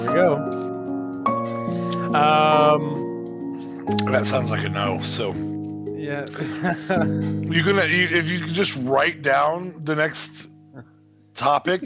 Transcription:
0, 0, Header, 1, 2, 480
1, 0, Start_track
1, 0, Tempo, 785340
1, 772, Tempo, 839161
1, 773, Time_signature, 6, 3, 24, 8
1, 1732, Tempo, 949367
1, 2692, Tempo, 1025641
1, 3172, Tempo, 1100917
1, 3652, Tempo, 1058201
1, 4612, Tempo, 1081081
1, 5821, End_track
2, 0, Start_track
2, 0, Title_t, "Felt piano"
2, 0, Program_c, 0, 0
2, 0, Control_c, 0, 64, 127
2, 0, Note_on_c, 0, 46, 51
2, 0, Note_on_c, 0, 54, 44
2, 0, Note_on_c, 0, 58, 45
2, 0, Note_on_c, 0, 77, 59
2, 0, Note_on_c, 0, 78, 62
2, 0, Note_on_c, 0, 89, 82
2, 0, Note_on_c, 0, 90, 77
2, 47, Note_on_c, 0, 87, 66
2, 50, Note_on_c, 0, 61, 40
2, 52, Note_on_c, 0, 75, 50
2, 191, Note_off_c, 0, 58, 0
2, 282, Note_on_c, 0, 66, 42
2, 427, Note_off_c, 0, 61, 0
2, 533, Note_on_c, 0, 61, 36
2, 671, Note_off_c, 0, 66, 0
2, 749, Note_off_c, 0, 75, 0
2, 751, Note_off_c, 0, 46, 0
2, 770, Note_off_c, 0, 87, 0
2, 770, Note_on_c, 0, 85, 79
2, 776, Note_off_c, 0, 61, 0
2, 777, Note_on_c, 0, 46, 55
2, 781, Note_on_c, 0, 73, 54
2, 784, Control_c, 0, 64, 0
2, 785, Note_off_c, 0, 54, 0
2, 785, Note_off_c, 0, 90, 0
2, 787, Note_off_c, 0, 77, 0
2, 787, Note_off_c, 0, 78, 0
2, 790, Note_off_c, 0, 89, 0
2, 865, Control_c, 0, 64, 127
2, 1006, Note_on_c, 0, 53, 43
2, 1247, Note_on_c, 0, 58, 38
2, 1384, Note_off_c, 0, 53, 0
2, 1463, Note_off_c, 0, 73, 0
2, 1481, Note_off_c, 0, 85, 0
2, 1491, Note_on_c, 0, 82, 59
2, 1492, Note_on_c, 0, 70, 45
2, 1493, Note_on_c, 0, 61, 33
2, 1635, Note_off_c, 0, 58, 0
2, 1737, Note_on_c, 0, 65, 37
2, 1873, Note_off_c, 0, 61, 0
2, 1966, Note_on_c, 0, 61, 29
2, 2107, Note_off_c, 0, 65, 0
2, 2183, Note_off_c, 0, 46, 0
2, 2186, Note_off_c, 0, 70, 0
2, 2203, Note_on_c, 0, 80, 51
2, 2204, Note_off_c, 0, 61, 0
2, 2205, Note_off_c, 0, 82, 0
2, 2205, Note_on_c, 0, 44, 41
2, 2208, Note_on_c, 0, 68, 39
2, 2212, Control_c, 0, 64, 0
2, 2317, Control_c, 0, 64, 127
2, 2451, Note_on_c, 0, 51, 31
2, 2695, Note_on_c, 0, 59, 30
2, 2834, Note_off_c, 0, 51, 0
2, 2912, Note_off_c, 0, 68, 0
2, 2928, Note_off_c, 0, 80, 0
2, 2929, Note_on_c, 0, 63, 30
2, 3074, Note_off_c, 0, 59, 0
2, 3170, Note_on_c, 0, 68, 31
2, 3317, Note_off_c, 0, 63, 0
2, 3406, Note_on_c, 0, 63, 25
2, 3558, Note_off_c, 0, 68, 0
2, 3637, Note_off_c, 0, 44, 0
2, 3644, Note_off_c, 0, 63, 0
2, 3648, Note_on_c, 0, 44, 38
2, 3648, Note_on_c, 0, 59, 31
2, 3649, Note_on_c, 0, 51, 33
2, 3650, Note_on_c, 0, 71, 31
2, 3651, Note_on_c, 0, 63, 30
2, 3651, Note_on_c, 0, 68, 31
2, 3664, Control_c, 0, 64, 0
2, 3755, Control_c, 0, 64, 127
2, 5047, Note_off_c, 0, 44, 0
2, 5047, Note_off_c, 0, 59, 0
2, 5048, Note_off_c, 0, 51, 0
2, 5049, Note_off_c, 0, 71, 0
2, 5050, Note_off_c, 0, 63, 0
2, 5050, Note_off_c, 0, 68, 0
2, 5821, End_track
0, 0, End_of_file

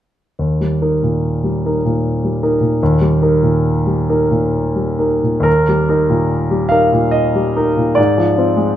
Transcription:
0, 0, Header, 1, 2, 480
1, 0, Start_track
1, 0, Key_signature, -3, "major"
1, 0, Tempo, 849858
1, 216, Time_signature, 3, 2, 24, 8
1, 693, Tempo, 788436
1, 1653, Tempo, 827586
1, 2133, Tempo, 914634
1, 3093, Tempo, 828729
1, 5006, End_track
2, 0, Start_track
2, 0, Title_t, "Grand piano"
2, 0, Program_c, 0, 0
2, 220, Note_on_c, 0, 39, 36
2, 337, Control_c, 0, 64, 127
2, 343, Note_on_c, 0, 55, 30
2, 462, Note_on_c, 0, 70, 31
2, 463, Note_on_c, 0, 63, 29
2, 531, Note_off_c, 0, 55, 0
2, 566, Note_off_c, 0, 70, 0
2, 567, Note_off_c, 0, 63, 0
2, 582, Note_on_c, 0, 46, 31
2, 822, Note_on_c, 0, 55, 32
2, 956, Note_on_c, 0, 70, 33
2, 957, Note_on_c, 0, 63, 30
2, 971, Note_off_c, 0, 46, 0
2, 1018, Note_off_c, 0, 55, 0
2, 1060, Note_off_c, 0, 63, 0
2, 1060, Note_off_c, 0, 70, 0
2, 1074, Note_on_c, 0, 46, 35
2, 1312, Note_on_c, 0, 55, 34
2, 1426, Note_on_c, 0, 63, 36
2, 1426, Note_on_c, 0, 70, 40
2, 1446, Note_off_c, 0, 46, 0
2, 1494, Note_off_c, 0, 55, 0
2, 1527, Note_off_c, 0, 70, 0
2, 1528, Note_off_c, 0, 63, 0
2, 1534, Note_on_c, 0, 46, 35
2, 1631, Note_off_c, 0, 39, 0
2, 1664, Control_c, 0, 64, 0
2, 1666, Note_on_c, 0, 39, 52
2, 1721, Note_off_c, 0, 46, 0
2, 1745, Control_c, 0, 64, 127
2, 1773, Note_on_c, 0, 55, 42
2, 1896, Note_on_c, 0, 63, 36
2, 1898, Note_on_c, 0, 70, 39
2, 1961, Note_off_c, 0, 55, 0
2, 2001, Note_off_c, 0, 63, 0
2, 2002, Note_off_c, 0, 70, 0
2, 2016, Note_on_c, 0, 46, 36
2, 2256, Note_on_c, 0, 55, 36
2, 2376, Note_on_c, 0, 63, 33
2, 2377, Note_on_c, 0, 70, 37
2, 2394, Note_off_c, 0, 46, 0
2, 2441, Note_off_c, 0, 55, 0
2, 2478, Note_off_c, 0, 63, 0
2, 2479, Note_off_c, 0, 70, 0
2, 2489, Note_on_c, 0, 46, 37
2, 2724, Note_on_c, 0, 55, 32
2, 2845, Note_on_c, 0, 63, 31
2, 2848, Note_on_c, 0, 70, 34
2, 2879, Note_off_c, 0, 46, 0
2, 2927, Note_off_c, 0, 55, 0
2, 2960, Note_off_c, 0, 63, 0
2, 2962, Note_off_c, 0, 70, 0
2, 2972, Note_on_c, 0, 46, 29
2, 3053, Note_off_c, 0, 39, 0
2, 3061, Note_on_c, 0, 39, 40
2, 3078, Note_on_c, 0, 70, 52
2, 3092, Note_off_c, 0, 46, 0
2, 3104, Control_c, 0, 64, 0
2, 3195, Control_c, 0, 64, 127
2, 3223, Note_on_c, 0, 55, 32
2, 3335, Note_off_c, 0, 70, 0
2, 3343, Note_on_c, 0, 63, 28
2, 3344, Note_on_c, 0, 70, 31
2, 3419, Note_off_c, 0, 55, 0
2, 3453, Note_off_c, 0, 63, 0
2, 3454, Note_off_c, 0, 70, 0
2, 3462, Note_on_c, 0, 46, 31
2, 3700, Note_on_c, 0, 55, 31
2, 3803, Note_on_c, 0, 77, 54
2, 3818, Note_on_c, 0, 63, 30
2, 3818, Note_on_c, 0, 70, 33
2, 3850, Note_off_c, 0, 46, 0
2, 3896, Note_off_c, 0, 55, 0
2, 3930, Note_off_c, 0, 63, 0
2, 3930, Note_off_c, 0, 70, 0
2, 3943, Note_on_c, 0, 46, 31
2, 4050, Note_on_c, 0, 75, 47
2, 4056, Note_off_c, 0, 77, 0
2, 4190, Note_on_c, 0, 55, 31
2, 4311, Note_on_c, 0, 63, 30
2, 4313, Note_on_c, 0, 70, 32
2, 4331, Note_off_c, 0, 46, 0
2, 4382, Note_off_c, 0, 55, 0
2, 4418, Note_off_c, 0, 63, 0
2, 4419, Note_off_c, 0, 70, 0
2, 4430, Note_on_c, 0, 46, 28
2, 4507, Note_off_c, 0, 39, 0
2, 4535, Note_on_c, 0, 74, 56
2, 4539, Note_off_c, 0, 75, 0
2, 4549, Note_off_c, 0, 46, 0
2, 4549, Note_on_c, 0, 44, 41
2, 4559, Control_c, 0, 64, 0
2, 4666, Control_c, 0, 64, 127
2, 4667, Note_on_c, 0, 53, 31
2, 4782, Note_on_c, 0, 60, 29
2, 4786, Note_on_c, 0, 65, 33
2, 4852, Note_off_c, 0, 53, 0
2, 4886, Note_off_c, 0, 60, 0
2, 4888, Note_off_c, 0, 65, 0
2, 4892, Note_on_c, 0, 56, 31
2, 5006, Note_off_c, 0, 44, 0
2, 5006, Note_off_c, 0, 56, 0
2, 5006, Note_off_c, 0, 74, 0
2, 5006, End_track
0, 0, End_of_file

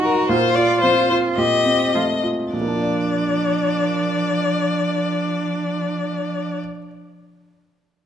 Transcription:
0, 0, Header, 1, 5, 480
1, 0, Start_track
1, 0, Key_signature, -2, "major"
1, 0, Tempo, 548948
1, 247, Time_signature, 4, 2, 24, 8
1, 1697, Tempo, 580271
1, 6757, End_track
2, 0, Start_track
2, 0, Title_t, "Violin"
2, 0, Program_c, 0, 40
2, 32, Note_on_c, 0, 70, 53
2, 237, Note_off_c, 0, 70, 0
2, 242, Note_on_c, 0, 72, 65
2, 482, Note_on_c, 0, 74, 65
2, 495, Note_off_c, 0, 72, 0
2, 701, Note_off_c, 0, 74, 0
2, 706, Note_on_c, 0, 72, 69
2, 947, Note_off_c, 0, 72, 0
2, 954, Note_on_c, 0, 72, 55
2, 1024, Note_off_c, 0, 72, 0
2, 1192, Note_on_c, 0, 75, 67
2, 1924, Note_off_c, 0, 75, 0
2, 2182, Note_on_c, 0, 74, 44
2, 5524, Note_off_c, 0, 74, 0
2, 6757, End_track
3, 0, Start_track
3, 0, Title_t, "Cello"
3, 0, Program_c, 1, 42
3, 0, Note_on_c, 1, 66, 51
3, 252, Note_on_c, 1, 65, 59
3, 265, Note_off_c, 1, 66, 0
3, 1208, Note_on_c, 1, 67, 44
3, 1221, Note_off_c, 1, 65, 0
3, 1696, Note_off_c, 1, 67, 0
3, 1701, Note_on_c, 1, 65, 35
3, 1767, Note_off_c, 1, 65, 0
3, 2184, Note_on_c, 1, 53, 36
3, 5526, Note_off_c, 1, 53, 0
3, 6757, End_track
4, 0, Start_track
4, 0, Title_t, "Grand piano"
4, 0, Program_c, 2, 0
4, 0, Control_c, 2, 64, 127
4, 0, Note_on_c, 2, 46, 49
4, 0, Note_on_c, 2, 54, 37
4, 0, Note_on_c, 2, 63, 44
4, 0, Note_on_c, 2, 66, 40
4, 25, Note_off_c, 2, 66, 0
4, 25, Note_on_c, 2, 66, 40
4, 158, Note_off_c, 2, 63, 0
4, 251, Note_off_c, 2, 66, 0
4, 255, Note_off_c, 2, 46, 0
4, 255, Note_on_c, 2, 46, 55
4, 263, Control_c, 2, 64, 0
4, 270, Note_off_c, 2, 54, 0
4, 409, Control_c, 2, 64, 127
4, 497, Note_on_c, 2, 65, 40
4, 727, Note_on_c, 2, 60, 41
4, 870, Note_off_c, 2, 65, 0
4, 971, Note_on_c, 2, 65, 37
4, 1107, Note_off_c, 2, 60, 0
4, 1176, Note_off_c, 2, 46, 0
4, 1202, Note_on_c, 2, 46, 34
4, 1354, Note_off_c, 2, 65, 0
4, 1449, Note_on_c, 2, 60, 33
4, 1699, Note_on_c, 2, 57, 30
4, 1844, Note_off_c, 2, 60, 0
4, 1939, Note_on_c, 2, 65, 28
4, 2091, Note_off_c, 2, 57, 0
4, 2159, Note_off_c, 2, 46, 0
4, 2185, Note_off_c, 2, 65, 0
4, 2188, Note_on_c, 2, 46, 29
4, 2206, Control_c, 2, 64, 0
4, 2251, Note_on_c, 2, 58, 27
4, 2307, Note_on_c, 2, 62, 29
4, 2363, Note_on_c, 2, 65, 26
4, 2379, Control_c, 2, 64, 127
4, 2422, Note_on_c, 2, 74, 28
4, 5530, Note_off_c, 2, 46, 0
4, 5551, Control_c, 2, 64, 0
4, 5593, Note_off_c, 2, 58, 0
4, 5649, Note_off_c, 2, 62, 0
4, 5705, Note_off_c, 2, 65, 0
4, 5764, Note_off_c, 2, 74, 0
4, 6757, End_track
5, 0, Start_track
5, 0, Title_t, "Viola"
5, 0, Program_c, 3, 41
5, 0, Note_on_c, 3, 54, 53
5, 134, Note_off_c, 3, 54, 0
5, 721, Note_on_c, 3, 53, 48
5, 1077, Note_off_c, 3, 53, 0
5, 1703, Note_on_c, 3, 53, 38
5, 2066, Note_off_c, 3, 53, 0
5, 2188, Note_on_c, 3, 62, 36
5, 5530, Note_off_c, 3, 62, 0
5, 6757, End_track
0, 0, End_of_file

